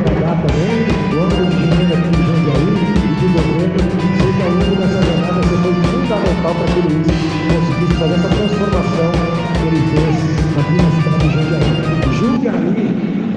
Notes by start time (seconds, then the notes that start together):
0.07 D2 E3 A3 D4 F#4, kick, mid tom
0.17 mid tom
0.27 A3 D4 F#4, floor tom
0.38 floor tom
0.48 G1 B3 D4 G4, kick, crash
0.60 closed hi-hat
0.68 G1 B3 D4 G4 B4, closed hi-hat
0.89 G1 B3 D4 G4, kick, snare, closed hi-hat
1.00 closed hi-hat
1.10 D2 B3 D4 G4 D5, closed hi-hat
1.21 closed hi-hat
1.30 D#2 A#3 D#4 G4 F5, kick, closed hi-hat
1.51 D#2 A#3 D#4 G4, closed hi-hat
1.61 closed hi-hat
1.71 D#2 A#3 D#4 G4, kick, snare, closed hi-hat
1.92 D#2 A#3 D#4 G4 D#5, closed hi-hat
2.04 closed hi-hat
2.13 A#1 F3 A#3 D4 D5, kick, closed hi-hat
2.25 snare, closed hi-hat
2.34 A#1 F3 A#3 D4 D5, snare, closed hi-hat
2.47 C5
2.54 A#1 F3 A#3 D4 D5, kick, snare, closed hi-hat
2.74 F3 A#3 D4 A#4, closed hi-hat
2.85 closed hi-hat
2.95 D2 E3 A3 E4 F#4 A4, kick, closed hi-hat
3.16 D2 E3 A3 E4 F#4, closed hi-hat
3.27 closed hi-hat
3.37 D2 E3 A3 E4 F#4, kick, snare, closed hi-hat
3.58 F#1 E3 A3 E4 F#4, closed hi-hat
3.78 G1 B3 D4 G4, kick, closed hi-hat
3.89 snare, closed hi-hat
3.99 G1 B3 D4 G4 B4, snare, closed hi-hat
4.18 G1 B3 D4 G4, kick, snare, closed hi-hat
4.30 closed hi-hat
4.39 E2 B3 D4 G4 D5, closed hi-hat
4.50 closed hi-hat
4.60 D#2 A#3 D#4 G4 F5, kick, closed hi-hat
4.82 D#2 A#3 D#4 G4, closed hi-hat
4.93 closed hi-hat
5.02 D#2 A#3 D#4 G4, kick, snare, closed hi-hat
5.21 C2 A#3 D#4 D#5, closed hi-hat
5.25 G4
5.33 closed hi-hat
5.43 A#1 F3 A#3 D4 F4 D5, kick, closed hi-hat
5.53 snare
5.63 A#1 F3 A#3 D4 F4 D5, closed hi-hat
5.84 C2 F3 A#3 D4 F4 D5, kick, snare, closed hi-hat
6.04 F3 A#3 D4 F4 A#4, closed hi-hat
6.16 closed hi-hat
6.24 D2 E3 A3 E4 F#4 A4, kick, closed hi-hat
6.46 D2 E3 A3 E4 F#4, closed hi-hat
6.57 closed hi-hat
6.67 D2 E3 A3 E4 F#4, kick, snare, closed hi-hat
6.86 F#1 E3 A3 E4 F#4, closed hi-hat
7.09 G1 B3 D4 G4, kick, crash
7.19 snare, closed hi-hat
7.27 G1 B3 D4, snare, closed hi-hat
7.31 G4 B4
7.49 G1 B3 D4 G4, kick, snare, closed hi-hat
7.60 closed hi-hat
7.69 D2 B3 D4 G4 D5, closed hi-hat
7.80 closed hi-hat
7.90 D#2 A#3 D#4 G4, kick, closed hi-hat
7.95 F5
8.11 D#2 A#3 D#4 G4, closed hi-hat
8.22 closed hi-hat
8.32 D#2 A#3 D#4 G4, kick, snare, closed hi-hat
8.52 D#2 A#3 D#4 D#5, closed hi-hat
8.56 G4
8.63 closed hi-hat
8.73 A#1 F3 A#3 D4 F4, kick, closed hi-hat
8.77 D5
8.82 snare, closed hi-hat
8.93 A#1 F3 A#3 D4 F4 D5, snare, closed hi-hat
9.14 A#1 F3 A#3 D4 F4, kick, snare, closed hi-hat
9.19 D5
9.34 F3 A#3 D4 F4, closed hi-hat
9.39 A#4
9.45 closed hi-hat
9.55 D2 E3 A3 D4 F#4 A4, kick, closed hi-hat
9.75 D2 E3 A3 D4 F#4, closed hi-hat
9.86 closed hi-hat
9.96 D2 E3 A3 D4 F#4, kick, snare, closed hi-hat
10.16 F#1 E3 A3 D4 F#4, closed hi-hat
10.37 G1 B3 D4 G4, kick, closed hi-hat
10.49 snare, closed hi-hat
10.57 G1 B3 D4 G4 B4, snare, closed hi-hat
10.78 G1 B3 D4 G4, kick, snare, closed hi-hat
10.90 closed hi-hat
10.99 G1 B3 D4 G4 D5, closed hi-hat
11.11 closed hi-hat
11.20 D#2 A#3 D#4 G4 F5, kick, closed hi-hat
11.40 D#2 A#3 D#4 G4, closed hi-hat
11.52 closed hi-hat
11.61 D#2 A#3 D#4 G4, kick, snare, closed hi-hat
11.81 C2 A#3 D#4 G4 D#5, closed hi-hat
11.93 D#5, closed hi-hat
12.02 A#1 F3 A#3 D4 F4, kick, closed hi-hat
12.06 D5
12.13 snare, closed hi-hat
12.23 A#1 F3 A#3 D4 F4, closed hi-hat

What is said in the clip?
agradar também, o homem do dinheiro aqui de Jundiaí e de governo. Sei que ao longo dessa jornada você foi fundamental para que o Luiz conseguisse fazer essa transformação que ele fez aqui na cidade de Jundiaí. Jundiaí